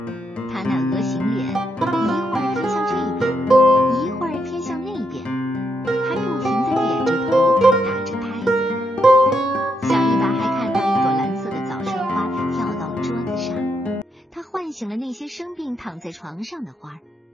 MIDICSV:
0, 0, Header, 1, 3, 480
1, 0, Start_track
1, 0, Key_signature, -4, "minor"
1, 0, Tempo, 564972
1, 554, Time_signature, 4, 2, 24, 8
1, 2957, Tempo, 587084
1, 5357, Tempo, 568182
1, 10157, Tempo, 592885
1, 11712, End_track
2, 0, Start_track
2, 0, Title_t, "Twelve-string acoustic guitar"
2, 0, Program_c, 0, 25
2, 1317, Note_on_c, 0, 67, 71
2, 1375, Note_off_c, 0, 67, 0
2, 1540, Note_on_c, 0, 64, 74
2, 1582, Note_off_c, 0, 64, 0
2, 1585, Note_on_c, 0, 65, 63
2, 1632, Note_off_c, 0, 65, 0
2, 1638, Note_on_c, 0, 64, 71
2, 1757, Note_off_c, 0, 64, 0
2, 1770, Note_on_c, 0, 65, 66
2, 1995, Note_off_c, 0, 65, 0
2, 1998, Note_on_c, 0, 67, 72
2, 2170, Note_off_c, 0, 67, 0
2, 2173, Note_on_c, 0, 70, 56
2, 2230, Note_off_c, 0, 70, 0
2, 2240, Note_on_c, 0, 68, 69
2, 2728, Note_off_c, 0, 68, 0
2, 2731, Note_on_c, 0, 70, 73
2, 2794, Note_off_c, 0, 70, 0
2, 2975, Note_on_c, 0, 72, 76
2, 3404, Note_off_c, 0, 72, 0
2, 4913, Note_on_c, 0, 70, 75
2, 5142, Note_off_c, 0, 70, 0
2, 5150, Note_on_c, 0, 68, 67
2, 5379, Note_off_c, 0, 68, 0
2, 5386, Note_on_c, 0, 67, 73
2, 5620, Note_off_c, 0, 67, 0
2, 5650, Note_on_c, 0, 68, 68
2, 5872, Note_off_c, 0, 68, 0
2, 5904, Note_on_c, 0, 70, 75
2, 6115, Note_off_c, 0, 70, 0
2, 6118, Note_on_c, 0, 72, 75
2, 6322, Note_off_c, 0, 72, 0
2, 6365, Note_on_c, 0, 70, 85
2, 6389, Note_on_c, 0, 72, 72
2, 6400, Note_off_c, 0, 70, 0
2, 6439, Note_off_c, 0, 72, 0
2, 6458, Note_on_c, 0, 70, 82
2, 7073, Note_off_c, 0, 70, 0
2, 7091, Note_on_c, 0, 70, 79
2, 7558, Note_off_c, 0, 70, 0
2, 7571, Note_on_c, 0, 72, 82
2, 7791, Note_off_c, 0, 72, 0
2, 7811, Note_on_c, 0, 73, 89
2, 8120, Note_off_c, 0, 73, 0
2, 8298, Note_on_c, 0, 64, 90
2, 9000, Note_off_c, 0, 64, 0
2, 9015, Note_on_c, 0, 67, 84
2, 9959, Note_on_c, 0, 65, 73
2, 9974, Note_off_c, 0, 67, 0
2, 11582, Note_off_c, 0, 65, 0
2, 11712, End_track
3, 0, Start_track
3, 0, Title_t, "Nylon-string guitar"
3, 0, Program_c, 1, 24
3, 59, Note_on_c, 1, 53, 52
3, 299, Note_off_c, 1, 53, 0
3, 307, Note_on_c, 1, 46, 52
3, 543, Note_off_c, 1, 46, 0
3, 550, Note_on_c, 1, 48, 64
3, 782, Note_on_c, 1, 55, 48
3, 1010, Note_off_c, 1, 48, 0
3, 1020, Note_off_c, 1, 55, 0
3, 1020, Note_on_c, 1, 48, 51
3, 1258, Note_off_c, 1, 48, 0
3, 1263, Note_on_c, 1, 55, 48
3, 1497, Note_off_c, 1, 55, 0
3, 1505, Note_on_c, 1, 48, 50
3, 1737, Note_off_c, 1, 48, 0
3, 1741, Note_on_c, 1, 55, 49
3, 1976, Note_off_c, 1, 55, 0
3, 1981, Note_on_c, 1, 48, 47
3, 2218, Note_off_c, 1, 48, 0
3, 2233, Note_on_c, 1, 55, 46
3, 2466, Note_off_c, 1, 55, 0
3, 2468, Note_on_c, 1, 41, 62
3, 2722, Note_on_c, 1, 48, 43
3, 2948, Note_on_c, 1, 56, 47
3, 2953, Note_off_c, 1, 48, 0
3, 3179, Note_off_c, 1, 56, 0
3, 3187, Note_on_c, 1, 48, 44
3, 3418, Note_off_c, 1, 48, 0
3, 3430, Note_on_c, 1, 56, 45
3, 3658, Note_on_c, 1, 65, 46
3, 3660, Note_off_c, 1, 56, 0
3, 3897, Note_off_c, 1, 65, 0
3, 3919, Note_on_c, 1, 60, 43
3, 4151, Note_off_c, 1, 60, 0
3, 4156, Note_on_c, 1, 65, 41
3, 4362, Note_off_c, 1, 41, 0
3, 4391, Note_off_c, 1, 65, 0
3, 4406, Note_on_c, 1, 48, 57
3, 4646, Note_on_c, 1, 55, 42
3, 4877, Note_off_c, 1, 55, 0
3, 4891, Note_on_c, 1, 60, 44
3, 5118, Note_off_c, 1, 60, 0
3, 5129, Note_on_c, 1, 55, 46
3, 5354, Note_off_c, 1, 55, 0
3, 5358, Note_on_c, 1, 60, 46
3, 5592, Note_off_c, 1, 60, 0
3, 5608, Note_on_c, 1, 64, 47
3, 5837, Note_off_c, 1, 64, 0
3, 5849, Note_on_c, 1, 60, 49
3, 6077, Note_off_c, 1, 60, 0
3, 6086, Note_on_c, 1, 64, 44
3, 6289, Note_off_c, 1, 48, 0
3, 6314, Note_off_c, 1, 64, 0
3, 6328, Note_on_c, 1, 43, 60
3, 6568, Note_on_c, 1, 55, 47
3, 6798, Note_off_c, 1, 55, 0
3, 6805, Note_on_c, 1, 58, 47
3, 7038, Note_off_c, 1, 58, 0
3, 7046, Note_on_c, 1, 55, 50
3, 7277, Note_off_c, 1, 55, 0
3, 7286, Note_on_c, 1, 58, 49
3, 7515, Note_off_c, 1, 58, 0
3, 7519, Note_on_c, 1, 67, 51
3, 7752, Note_off_c, 1, 67, 0
3, 7759, Note_on_c, 1, 61, 51
3, 7990, Note_off_c, 1, 61, 0
3, 8002, Note_on_c, 1, 67, 51
3, 8207, Note_off_c, 1, 43, 0
3, 8231, Note_off_c, 1, 67, 0
3, 8236, Note_on_c, 1, 48, 65
3, 8475, Note_on_c, 1, 55, 50
3, 8701, Note_off_c, 1, 48, 0
3, 8704, Note_off_c, 1, 55, 0
3, 8712, Note_on_c, 1, 48, 54
3, 8942, Note_off_c, 1, 48, 0
3, 8955, Note_on_c, 1, 55, 51
3, 9186, Note_off_c, 1, 55, 0
3, 9189, Note_on_c, 1, 48, 54
3, 9424, Note_off_c, 1, 48, 0
3, 9426, Note_on_c, 1, 55, 54
3, 9662, Note_off_c, 1, 55, 0
3, 9662, Note_on_c, 1, 48, 54
3, 9900, Note_off_c, 1, 48, 0
3, 9903, Note_on_c, 1, 55, 52
3, 10143, Note_off_c, 1, 55, 0
3, 10154, Note_on_c, 1, 41, 64
3, 10381, Note_on_c, 1, 48, 47
3, 10616, Note_on_c, 1, 56, 48
3, 10617, Note_off_c, 1, 48, 0
3, 10856, Note_off_c, 1, 56, 0
3, 10860, Note_on_c, 1, 48, 50
3, 11098, Note_off_c, 1, 48, 0
3, 11104, Note_on_c, 1, 56, 47
3, 11340, Note_off_c, 1, 56, 0
3, 11342, Note_on_c, 1, 60, 45
3, 11579, Note_on_c, 1, 56, 47
3, 11581, Note_off_c, 1, 60, 0
3, 11712, Note_off_c, 1, 41, 0
3, 11712, Note_off_c, 1, 56, 0
3, 11712, End_track
0, 0, End_of_file